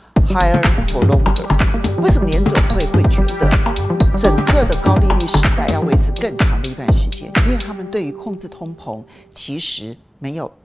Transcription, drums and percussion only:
0.16 kick
0.40 open hi-hat
0.54 percussion blips
0.64 kick, clap, percussion blips
0.88 open hi-hat
1.02 percussion blips
1.12 kick
1.26 percussion blips
1.36 open hi-hat, claves
1.50 percussion blips
1.60 kick, clap
1.84 open hi-hat, percussion blips
2.08 kick
2.32 open hi-hat
2.46 percussion blips
2.56 kick, clap, percussion blips
2.70 claves
2.80 open hi-hat
2.94 percussion blips
3.04 kick
3.28 open hi-hat
3.52 kick, clap
3.66 percussion blips
3.76 open hi-hat
4.00 kick, claves
4.24 open hi-hat
4.38 percussion blips
4.48 kick, clap, percussion blips
4.72 open hi-hat
4.86 percussion blips
4.96 kick
5.10 percussion blips
5.20 open hi-hat
5.34 claves, percussion blips
5.44 kick, clap
5.68 open hi-hat, percussion blips
5.92 kick
6.16 open hi-hat
6.40 kick, clap
6.64 open hi-hat
6.88 kick
7.12 open hi-hat
7.36 kick, clap
7.60 open hi-hat

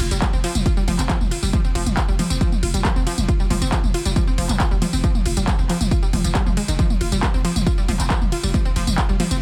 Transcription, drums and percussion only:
0.00 open hi-hat, ride
0.11 closed hi-hat, tambourine
0.22 kick, clap, closed hi-hat, mid tom, tambourine
0.33 tambourine
0.44 open hi-hat, ride
0.55 closed hi-hat, mid tom, tambourine
0.66 kick, closed hi-hat, tambourine
0.77 tambourine
0.88 open hi-hat, mid tom, ride
0.99 clap, closed hi-hat, tambourine
1.10 kick, clap, closed hi-hat, tambourine
1.21 mid tom, tambourine
1.31 open hi-hat, ride
1.43 open hi-hat, tambourine
1.53 kick, closed hi-hat, mid tom
1.65 tambourine
1.75 open hi-hat, ride
1.86 closed hi-hat, mid tom, tambourine
1.97 kick, clap, closed hi-hat, tambourine
2.08 tambourine
2.19 open hi-hat, mid tom, ride
2.30 closed hi-hat, tambourine
2.41 kick, closed hi-hat, tambourine
2.52 mid tom, tambourine
2.63 open hi-hat, ride
2.74 closed hi-hat, tambourine
2.85 kick, clap, closed hi-hat, mid tom, tambourine
2.96 tambourine
3.07 open hi-hat, ride
3.18 closed hi-hat, mid tom, tambourine
3.29 kick, closed hi-hat, tambourine
3.40 tambourine
3.50 open hi-hat, mid tom, ride
3.62 closed hi-hat, tambourine
3.72 kick, clap, closed hi-hat, tambourine
3.84 mid tom, tambourine
3.94 open hi-hat, ride
4.05 closed hi-hat, tambourine
4.16 kick, closed hi-hat, mid tom, tambourine
4.27 tambourine
4.38 open hi-hat, ride
4.49 clap, closed hi-hat, mid tom, tambourine
4.60 kick, clap, closed hi-hat, tambourine
4.71 tambourine
4.82 open hi-hat, mid tom, ride
4.93 open hi-hat, tambourine
5.04 kick, closed hi-hat, tambourine
5.15 mid tom, tambourine
5.26 open hi-hat, ride
5.37 closed hi-hat, tambourine
5.47 kick, clap, closed hi-hat, mid tom, tambourine
5.59 tambourine
5.69 clap, open hi-hat, ride
5.81 closed hi-hat, mid tom, tambourine
5.91 kick, closed hi-hat, tambourine
6.03 tambourine
6.13 open hi-hat, mid tom, ride
6.24 closed hi-hat, tambourine
6.35 kick, clap, closed hi-hat, tambourine
6.46 mid tom, tambourine
6.57 open hi-hat, ride
6.68 closed hi-hat, tambourine
6.79 kick, closed hi-hat, tambourine
6.90 mid tom, tambourine
7.01 open hi-hat, ride
7.12 closed hi-hat, tambourine
7.23 kick, clap, closed hi-hat, mid tom, tambourine
7.34 tambourine
7.45 open hi-hat, ride
7.56 closed hi-hat, mid tom, tambourine
7.67 kick, closed hi-hat, tambourine
7.78 tambourine
7.88 open hi-hat, mid tom, ride
8.00 clap, closed hi-hat, tambourine
8.10 kick, clap, closed hi-hat
8.22 mid tom, tambourine
8.32 open hi-hat, ride
8.43 open hi-hat, tambourine
8.54 kick, closed hi-hat, mid tom, tambourine
8.65 tambourine
8.76 open hi-hat, ride
8.87 closed hi-hat, mid tom, tambourine
8.98 kick, clap, closed hi-hat, tambourine
9.09 tambourine
9.20 open hi-hat, mid tom, ride
9.31 closed hi-hat, tambourine

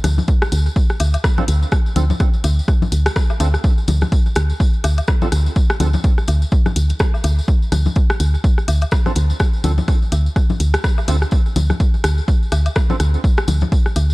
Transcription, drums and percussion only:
0.04 cross-stick, closed hi-hat, tambourine, low conga
0.18 tambourine, low conga
0.28 kick, closed hi-hat, tambourine
0.42 cross-stick, tambourine
0.52 closed hi-hat, tambourine
0.66 tambourine
0.76 kick, tambourine
0.89 cross-stick, tambourine
1.00 closed hi-hat, tambourine, low woodblock
1.14 closed hi-hat, tambourine, low woodblock
1.24 kick, cross-stick, tambourine
1.38 cross-stick, tambourine, low conga
1.48 closed hi-hat, tambourine
1.62 tambourine
1.72 kick, cross-stick, tambourine
1.86 tambourine
1.96 closed hi-hat, tambourine, low conga
2.10 tambourine, low conga
2.20 kick, cross-stick, closed hi-hat, tambourine
2.33 tambourine
2.44 closed hi-hat, tambourine, low woodblock
2.59 tambourine
2.68 kick, cross-stick, tambourine
2.82 tambourine, low conga
2.92 closed hi-hat, tambourine
3.06 cross-stick, closed hi-hat, tambourine
3.16 kick, cross-stick, tambourine
3.30 tambourine, low woodblock
3.40 closed hi-hat, tambourine, low woodblock
3.54 cross-stick, tambourine
3.64 kick, tambourine
3.78 tambourine
3.88 closed hi-hat, tambourine, low conga
4.01 cross-stick, tambourine, low conga
4.12 kick, closed hi-hat, tambourine
4.26 tambourine
4.35 cross-stick, closed hi-hat, tambourine
4.50 tambourine
4.60 kick, tambourine
4.73 tambourine
4.84 cross-stick, closed hi-hat, tambourine, low woodblock
4.98 closed hi-hat, tambourine, low woodblock
5.07 kick, cross-stick, tambourine
5.22 tambourine, low conga
5.32 cross-stick, closed hi-hat, tambourine
5.46 tambourine
5.56 kick, tambourine
5.70 cross-stick, tambourine
5.80 closed hi-hat, tambourine, low conga
5.93 tambourine, low conga
6.04 kick, closed hi-hat, tambourine
6.18 cross-stick, tambourine
6.28 closed hi-hat, tambourine, low woodblock
6.42 tambourine
6.52 kick, tambourine
6.66 cross-stick, tambourine, low conga
6.76 closed hi-hat, tambourine
6.89 closed hi-hat, tambourine
6.99 kick, cross-stick, tambourine
7.14 tambourine, low woodblock
7.24 closed hi-hat, tambourine, low woodblock
7.39 tambourine
7.48 kick, tambourine
7.62 tambourine
7.72 cross-stick, closed hi-hat, tambourine, low conga
7.86 tambourine, low conga
7.96 kick, closed hi-hat, tambourine
8.10 cross-stick, tambourine
8.20 closed hi-hat, tambourine
8.35 tambourine
8.44 kick, tambourine
8.58 cross-stick, tambourine
8.68 closed hi-hat, tambourine, low woodblock
8.81 closed hi-hat, tambourine, low woodblock
8.91 kick, cross-stick, tambourine
9.06 cross-stick, tambourine, low conga
9.16 closed hi-hat, tambourine
9.30 tambourine
9.40 kick, cross-stick, tambourine
9.53 tambourine
9.64 closed hi-hat, tambourine, low conga
9.78 tambourine, low conga
9.88 kick, cross-stick, closed hi-hat, tambourine
10.02 tambourine
10.12 closed hi-hat, tambourine, low woodblock
10.26 tambourine
10.36 kick, cross-stick, tambourine
10.50 tambourine, low conga
10.60 closed hi-hat, tambourine
10.74 cross-stick, closed hi-hat, tambourine
10.84 kick, cross-stick, tambourine
10.98 tambourine, low woodblock
11.08 closed hi-hat, tambourine, low woodblock
11.22 cross-stick, tambourine
11.31 kick, tambourine
11.46 tambourine
11.56 closed hi-hat, tambourine, low conga
11.70 cross-stick, tambourine, low conga
11.80 kick, closed hi-hat, tambourine
11.94 tambourine
12.04 cross-stick, closed hi-hat, tambourine
12.18 tambourine
12.28 kick, tambourine
12.43 tambourine
12.52 cross-stick, closed hi-hat, tambourine, low woodblock
12.66 closed hi-hat, tambourine, low woodblock
12.76 kick, cross-stick, tambourine
12.90 tambourine, low conga
13.00 cross-stick, closed hi-hat, tambourine
13.14 tambourine
13.24 kick, tambourine
13.37 cross-stick, tambourine
13.48 closed hi-hat, tambourine, low conga
13.61 tambourine, low conga
13.72 kick, closed hi-hat, tambourine
13.86 cross-stick, tambourine
13.96 closed hi-hat, tambourine, low woodblock
14.10 tambourine

